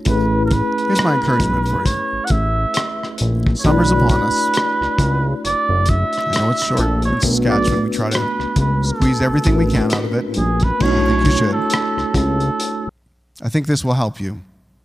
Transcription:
0.05 analog synth bass A1, tine electric piano A3 C4 E4 G#4 B4, muted trumpet B4, kick, closed hi-hat
0.13 tine electric piano C#4
0.46 muted trumpet A#4
0.51 muted trumpet B4, kick, closed hi-hat
0.78 closed hi-hat
0.95 cross-stick, closed hi-hat
1.22 analog synth bass B1, cross-stick
1.40 analog synth bass B1, kick, closed hi-hat
1.66 closed hi-hat
1.86 muted trumpet C#5, kick, closed hi-hat
2.13 analog synth bass A1
2.25 muted trumpet F#5, closed hi-hat
2.30 analog synth bass A1, muted trumpet E5, kick
2.74 cross-stick, closed hi-hat
3.03 cross-stick
3.18 analog synth bass A#1, closed hi-hat
3.47 kick
3.60 muted trumpet C#5
3.64 analog synth bass B1, tine electric piano A3 D4 E4 F#4 D5, muted trumpet B4, kick, closed hi-hat
4.09 muted trumpet B4, kick, closed hi-hat
4.37 closed hi-hat
4.54 cross-stick, closed hi-hat
4.81 analog synth bass C#2, cross-stick
4.99 analog synth bass C#2, kick, cross-stick, closed hi-hat
5.45 analog synth bass F#1, muted trumpet D5, closed hi-hat
5.69 analog synth bass F#1
5.86 muted trumpet E5, kick, closed hi-hat
6.13 closed hi-hat
6.18 cross-stick
6.33 cross-stick, closed hi-hat
6.62 cross-stick
6.77 analog synth bass A#1, muted trumpet A4, closed hi-hat
7.02 muted trumpet C#5, closed hi-hat
7.22 analog synth bass B1, tine electric piano A3 B3 D4 F#4 A#4, kick, closed hi-hat
7.32 tine electric piano B4
7.50 muted trumpet D5
7.67 kick, closed hi-hat
7.95 closed hi-hat
8.11 muted trumpet B4, cross-stick, closed hi-hat
8.39 analog synth bass C#2, cross-stick
8.56 analog synth bass C#2, kick, closed hi-hat
8.60 muted trumpet B4
8.85 muted trumpet A4
9.02 kick, closed hi-hat
9.29 analog synth bass A1
9.44 analog synth bass A1, tine electric piano A3 C#4, kick, closed hi-hat
9.48 tine electric piano D4 F#4 A#4
9.55 tine electric piano B4
9.70 closed hi-hat
9.75 cross-stick
9.90 cross-stick, closed hi-hat
10.34 analog synth bass A#1, muted trumpet G#4, closed hi-hat
10.60 muted trumpet B4, kick, closed hi-hat
10.80 analog synth bass B1, tine electric piano A3 D4 E4 F#4 C#5, muted trumpet C#5, kick, crash
11.25 kick, closed hi-hat
11.53 muted trumpet A4
11.70 cross-stick, closed hi-hat
11.97 analog synth bass C#2, cross-stick
12.14 analog synth bass C#2, muted trumpet A4, kick, cross-stick, closed hi-hat
12.40 closed hi-hat
12.60 closed hi-hat

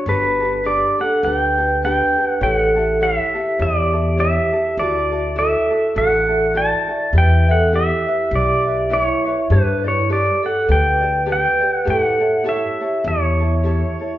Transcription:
Already playing: pedal steel guitar C#5
0.06 upright bass G1, ukulele D4 G4 A4 B4, vibraphone D4, pedal steel guitar B4
0.40 ukulele D4 G4 A4
0.64 ukulele D4 G4 A4 B4, vibraphone G4, pedal steel guitar D5
0.99 ukulele D4 G4 A4, vibraphone A4, pedal steel guitar F#5
1.23 upright bass D2, ukulele D4 G4 A4 B4, vibraphone B4, pedal steel guitar F#5
1.36 pedal steel guitar G5
1.58 ukulele D4 G4 A4
1.82 ukulele D4 G4 A4 B4, vibraphone B4, pedal steel guitar G5
2.18 ukulele D4 G4 A4
2.28 pedal steel guitar F#5
2.41 upright bass A1, ukulele E4 G4 A4 C#5, vibraphone A4, pedal steel guitar G5
2.54 pedal steel guitar F#5
2.76 ukulele E4 G4 A4
3.00 ukulele E4 G4 A4 C#5, vibraphone G4, pedal steel guitar E5
3.34 ukulele E4 G4 A4
3.58 upright bass E2, ukulele E4 G4 A4 C#5, vibraphone G4, pedal steel guitar D5
3.93 ukulele E4 G4 A4
4.17 ukulele E4 G4 A4 C#5, vibraphone G4, pedal steel guitar E5
4.53 ukulele E4 G4 A4
4.77 upright bass D2, ukulele E4 F#4 A4 D5, vibraphone F#4, pedal steel guitar D5
5.12 ukulele E4 F#4 A4
5.35 ukulele E4 F#4 A4 D5, vibraphone A4, pedal steel guitar E5
5.70 ukulele E4 F#4 A4
5.94 upright bass A1, ukulele E4 F#4 A4 D5, vibraphone A4, pedal steel guitar F#5
6.28 ukulele E4 F#4 A4
6.54 ukulele E4 F#4 A4 D5, vibraphone D5, pedal steel guitar A5
6.88 ukulele E4 F#4 A4
7.13 upright bass E2, ukulele E4 G4 B4 E5, vibraphone B4
7.18 pedal steel guitar G5
7.47 ukulele E4 B4 E5, vibraphone A4
7.51 pedal steel guitar F#5
7.72 ukulele E4 G4 B4 E5, pedal steel guitar E5
8.07 ukulele E4 B4 E5
8.31 upright bass B1, ukulele E4 G4 B4 E5, vibraphone G4
8.36 pedal steel guitar D5
8.66 ukulele E4 B4 E5
8.89 ukulele E4 G4 B4 E5
8.93 pedal steel guitar C#5
9.25 ukulele E4 B4 E5
9.50 upright bass G2, vibraphone D4, ukulele G4 A4 B4 D5, pedal steel guitar B4
9.84 vibraphone E4, ukulele G4 A4 D5
9.88 pedal steel guitar C#5
10.09 ukulele G4 A4 B4 D5, vibraphone G4, pedal steel guitar D5
10.43 ukulele G4 A4 D5, vibraphone A4, pedal steel guitar F#5
10.67 upright bass D2, ukulele G4 A4 B4 D5, vibraphone B4
10.72 pedal steel guitar G5
11.01 ukulele G4 A4 D5
11.26 ukulele G4 A4 B4 D5, vibraphone B4
11.32 pedal steel guitar G5
11.61 ukulele G4 A4 D5
11.74 pedal steel guitar F#5
11.85 upright bass A2, ukulele E4 G4 A4 C#5
11.90 vibraphone A4, pedal steel guitar F#5
12.19 ukulele E4 A4 C#5
12.44 ukulele E4 G4 A4 C#5, vibraphone G4
12.49 pedal steel guitar E5
12.80 ukulele E4 A4 C#5
13.04 upright bass E2, ukulele E4 G4 A4 C#5, vibraphone E4, pedal steel guitar C#5
13.39 ukulele E4 A4 C#5
13.63 ukulele E4 G4 A4 C#5
14.00 ukulele E4 A4 C#5

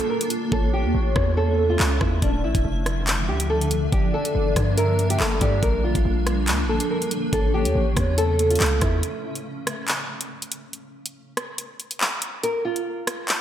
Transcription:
Already playing: ambient pad A#3 D4 F4
0.10 nylon-string guitar A#4
0.21 closed hi-hat
0.30 closed hi-hat
0.52 808-style bass A1, ambient pad A3 C#4 E5, nylon-string guitar A4, soft synth lead C#5, kick
0.73 nylon-string guitar G4
0.84 808-style bass E2
0.95 808-style bass A1
1.16 808-style bass E2, kick, cross-stick
1.37 nylon-string guitar A4
1.58 soft synth lead A4
1.70 nylon-string guitar F4
1.80 808-style bass C#2, clap
2.01 808-style bass E2, nylon-string guitar E4, kick, cross-stick
2.22 808-style bass D1, ambient pad D3 F3 D4, nylon-string guitar D4, kick, closed hi-hat
2.44 808-style bass A1, nylon-string guitar E4
2.55 808-style bass D1, kick, closed hi-hat
2.65 808-style bass F1
2.86 cross-stick, closed hi-hat
3.07 clap, closed hi-hat
3.29 808-style bass D2, nylon-string guitar G4
3.40 closed hi-hat
3.50 nylon-string guitar A4
3.61 closed hi-hat
3.71 closed hi-hat
3.92 808-style bass G1, ambient pad G3 A#3 A5, nylon-string guitar G4, soft synth lead D5, kick, closed hi-hat
4.14 nylon-string guitar A4
4.25 closed hi-hat
4.35 808-style bass G1
4.56 808-style bass G2, kick, cross-stick, closed hi-hat
4.77 nylon-string guitar A#4, soft synth lead E5, closed hi-hat
4.99 closed hi-hat
5.10 nylon-string guitar G4, closed hi-hat
5.20 808-style bass G1, nylon-string guitar A4, clap
5.41 808-style bass G2, nylon-string guitar G4, soft synth lead D5, kick, closed hi-hat
5.63 808-style bass A#1, ambient pad F3 A#3, nylon-string guitar A#4, kick, closed hi-hat
5.84 nylon-string guitar F4
5.95 808-style bass A#1, kick, closed hi-hat
6.05 808-style bass A#1
6.27 cross-stick, closed hi-hat
6.48 808-style bass C#2, clap, closed hi-hat
6.64 808-style bass A#1
6.69 nylon-string guitar A4
6.80 closed hi-hat
6.91 nylon-string guitar A#4
7.02 closed hi-hat
7.11 closed hi-hat
7.33 808-style bass A1, ambient pad C#3 A3 C#4, nylon-string guitar A4, soft synth lead C#5, kick, closed hi-hat
7.54 nylon-string guitar G4
7.65 808-style bass E2, closed hi-hat
7.75 808-style bass A1
7.97 808-style bass E2, kick, cross-stick, closed hi-hat
8.18 nylon-string guitar A4, closed hi-hat
8.39 soft synth lead A4, closed hi-hat
8.50 nylon-string guitar F4, closed hi-hat
8.55 closed hi-hat
8.60 808-style bass C#2, clap, closed hi-hat
8.66 closed hi-hat
8.81 808-style bass E2, nylon-string guitar E4, kick, cross-stick, closed hi-hat
9.03 closed hi-hat
9.35 closed hi-hat
9.67 cross-stick, closed hi-hat
9.88 clap, closed hi-hat
10.21 closed hi-hat
10.42 closed hi-hat
10.52 closed hi-hat
10.73 closed hi-hat
11.06 closed hi-hat
11.37 cross-stick, closed hi-hat
11.58 closed hi-hat
11.80 closed hi-hat
11.91 closed hi-hat
12.01 clap
12.22 closed hi-hat
12.43 nylon-string guitar A#4, closed hi-hat
12.65 nylon-string guitar F4
12.76 closed hi-hat
13.07 cross-stick, closed hi-hat
13.28 clap, closed hi-hat

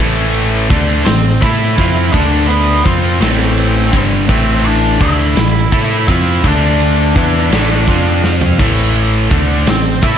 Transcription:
Already playing: overdriven electric guitar A2 E3
0.00 picked electric bass A1, overdriven electric guitar A3
0.34 ride
0.70 picked electric bass D2, overdriven electric guitar D3 A3 D4, kick, ride
1.05 picked electric bass A1, overdriven electric guitar A2 E3, lead electric guitar C4 C5, snare, ride
1.41 picked electric bass A2, overdriven electric guitar A3 E4 A4, lead electric guitar E4 E5, kick, ride
1.76 picked electric bass F2, overdriven electric guitar F3 C4 F4, kick, ride
2.12 picked electric bass D2, overdriven electric guitar D3 A3 D4, lead electric guitar D4 D5, kick, ride
2.48 lead electric guitar B3 B4, ride
2.84 picked electric bass F2, overdriven electric guitar F3 C4 F4, lead electric guitar C4 C5, kick, ride
3.20 picked electric bass A1, overdriven electric guitar A2 E3 A3, lead electric guitar C4 C5, snare, ride
3.58 ride
3.91 picked electric bass G1, overdriven electric guitar G2 D3 G3, kick, ride
4.28 picked electric bass A1, overdriven electric guitar A2 E3 A3, lead electric guitar C4 C5, kick, ride
4.65 lead electric guitar D4 D5, ride
5.00 picked electric bass D2, overdriven electric guitar D3 A3 D4, lead electric guitar E4 E5, kick, ride
5.36 picked electric bass A1, overdriven electric guitar A2 E3, snare, ride
5.72 picked electric bass A2, overdriven electric guitar A3 E4 A4, kick, ride
6.08 picked electric bass F2, overdriven electric guitar F3 C4 F4, lead electric guitar E4 E5, kick, ride
6.43 picked electric bass D2, overdriven electric guitar D3 A3 D4, lead electric guitar D4, kick, ride
6.47 lead electric guitar D5
6.80 ride
7.16 picked electric bass E2, overdriven electric guitar E3 B3 E4, kick, ride
7.50 picked electric bass A1, overdriven electric guitar A2 E3 A3, snare, ride
7.87 picked electric bass F2, overdriven electric guitar F3 C4 F4, kick, ride
8.24 snare
8.41 floor tom
8.59 picked electric bass A1, overdriven electric guitar A2 E3 A3, kick, crash
8.96 ride
9.30 picked electric bass D2, overdriven electric guitar D3 A3 D4, kick, ride
9.65 picked electric bass A1, overdriven electric guitar A2 E3, lead electric guitar C4, snare, ride
9.70 lead electric guitar C5
10.02 picked electric bass A2, overdriven electric guitar A3 E4 A4, lead electric guitar E4 E5, kick, ride

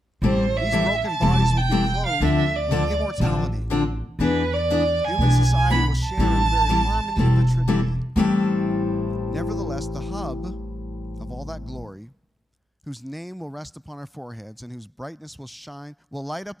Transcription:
0.22 upright bass A1, steel-string acoustic guitar E3 G3 C4 E4 A4, violin C5
0.57 violin E5
0.72 steel-string acoustic guitar E3 G3 C4 E4 A4
1.07 violin A5
1.21 upright bass E1, steel-string acoustic guitar E3 G3 C4 E4 A4
1.57 violin G5
1.71 steel-string acoustic guitar E3 G3 C4 E4 A4
2.06 violin F5
2.20 upright bass D2, steel-string acoustic guitar D3 F3 C4 D4 A4
2.25 violin E5
2.56 violin D5
2.71 steel-string acoustic guitar D3 F3 C4 D4 A4
3.20 upright bass A1, steel-string acoustic guitar D3 F3 C4 D4 A4
3.70 steel-string acoustic guitar D3 F3 C4 D4 A4
4.19 upright bass E2, steel-string acoustic guitar E3 B3 D4 G#4, violin B4
4.54 violin D5
4.70 steel-string acoustic guitar E3 B3 D4 G#4
5.05 violin G#5
5.18 upright bass B1, steel-string acoustic guitar E3 B3 D4 G#4
5.54 violin G#5
5.70 steel-string acoustic guitar E3 B3 D4 G#4, violin B5
6.03 violin A5
6.17 upright bass A1, steel-string acoustic guitar E3 G3 C4 E4 A4
6.69 steel-string acoustic guitar E3 G3 C4 E4 A4
7.17 upright bass E1, steel-string acoustic guitar E3 G3 C4 E4 A4
7.68 steel-string acoustic guitar E3 G3 C4 E4 A4
8.16 upright bass A1, steel-string acoustic guitar A2 E3 G3 C4 E4 A4

